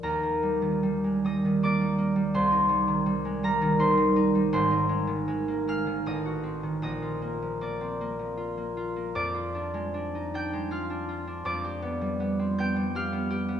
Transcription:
Already playing: A#3 D#5
0.03 D#2 A#4 A#5
0.23 A#3
0.43 G3
0.62 D#3
0.83 G3
1.04 G#3
1.24 G3 D#5 D#6
1.45 D#3
1.63 A#3 D5 D6
1.81 G3
1.98 A#3
2.16 G3
2.34 C2 C5 C6
2.52 D#4
2.69 G3
2.88 D#3
3.06 G3
3.25 G#3
3.43 G3 A#4 A#5
3.62 D#3
3.79 D#4 C5 C6
3.97 G3
4.16 D#4
4.35 G3
4.53 G#1 C5 C6
4.71 D#4
4.89 G#3
5.07 D#3
5.28 G#3
5.48 A#3
5.68 G#3 F5 F6
5.87 D#3
6.06 A1 D#5 D#6
6.26 F#4
6.43 C4
6.63 D#3
6.82 A#1 D#5 D#6
7.02 F4
7.22 A#3
7.42 F3
7.61 A#3 D5 D6
7.81 C4
8.01 A#3
8.19 F3
8.37 F4
8.58 A#3
8.77 F4
8.96 A#3
9.15 F2 D5 D6
9.34 F4
9.55 D4
9.74 G#3
9.94 D4
10.15 D#4
10.34 D4 G5 G6
10.53 G#3
10.71 F4 F5 F6
10.90 D4
11.09 F4
11.27 D4
11.45 F2 D5 D6
11.64 G4
11.82 B3
12.01 G3
12.20 B3
12.39 C4
12.58 B3 G5 G6
12.76 G3
12.95 G4 F5 F6
13.12 B3
13.30 G4
13.49 B3

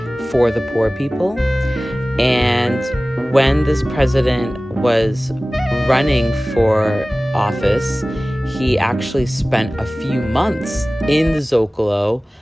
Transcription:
Already playing: A#1
0.05 D#4 G4 A#4
0.19 A#3 D#4 G4
0.33 D2 D5
0.57 D4 F#4
0.71 A3 D4 F#4
0.85 G2
1.11 A3 D4 F#4
1.36 C2 C5
1.63 C4 D#4
1.75 G3 C4 D#4 A#4
1.90 C2
2.15 C4 D#4
2.28 G3 C4 D#4 A4
2.41 G2
2.67 G3 C4 D#4 C5
2.93 C3 A#4
3.20 C4 D#4
3.32 G3 C4 D#4 A4
3.45 C2 G4
3.72 C4 D4
3.85 G3 C4 D#4 F#4
3.98 C2 F#4
4.24 C4 D#4
4.38 G3 C4 D#4
4.50 G2
4.76 G3 C4 D#4
5.01 C3
5.29 C4 D#4
5.41 G3 C4 D#4
5.53 C2 D#5
5.59 F#5
5.67 D#5
5.80 C4 D#4
5.92 G3 C4 F#4 D5
6.06 C2
6.32 C4 D#4
6.44 G3 C4 D#4 C5
6.58 G2
6.82 G3 C4 D#4 D#5
7.09 C3 D5
7.36 C4 D#4
7.47 G3 C4 F#4 C5
7.61 C2 A#4
7.88 C4 D#4
8.02 G3 C4 D#4 A4
8.14 C2 A4
8.42 C4 D#4
8.54 G3 C4 D#4
8.67 G2
8.93 G3 C4 D#4
9.18 C3
9.44 C4 D#4
9.57 G3 C4 D#4
9.71 D#2 A#4
9.97 A#3 D#4
10.09 G3 A#3 D#4 C5
10.22 D#2
10.48 A#3 D#4
10.60 G3 A#3 D#4 D5
10.75 A#1
11.01 G3 A#3 D#4 D#5
11.26 D#3

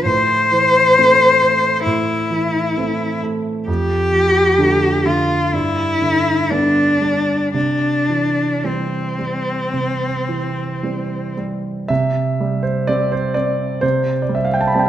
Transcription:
0.05 A2 C5
0.52 E3
0.98 E3 A3 C4
1.42 A3
1.86 A2 E4
2.30 E3
2.77 E3 A3 C4
3.23 A3
3.67 F2 G4
4.12 F3
4.58 D3 A3 D4
5.06 D3 F4
5.54 G2 E4
6.02 D3
6.51 D3 G3 B3 D4
7.01 G3
7.54 C3 D4
8.09 E3
8.64 E3 G3 C4
9.19 G3
9.73 C3
10.28 E3
10.83 E3 G3 C4
11.37 G3
11.88 C3 E5
12.40 G3
12.63 C5
12.87 G3 C4 D5
13.12 C5
13.34 C4 D5
13.81 C3 C5
14.22 D5
14.29 G3
14.35 E5
14.45 F5
14.54 G5
14.61 A5
14.67 B5
14.74 G3 C4 A5
14.79 G5

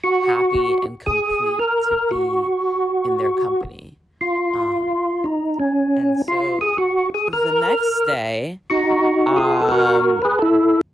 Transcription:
0.04 F#4
1.06 G#4
1.59 A#4
2.11 F#4
4.21 F4
5.24 D#4
5.59 C#4
6.28 F4
6.61 G#4
6.78 F#4
7.14 G#4
7.33 A#4
8.70 D#4 F#4
9.36 F4 G#4
9.62 A4
9.69 F#4 A#4
10.22 G#4 B4
10.39 E4 A4

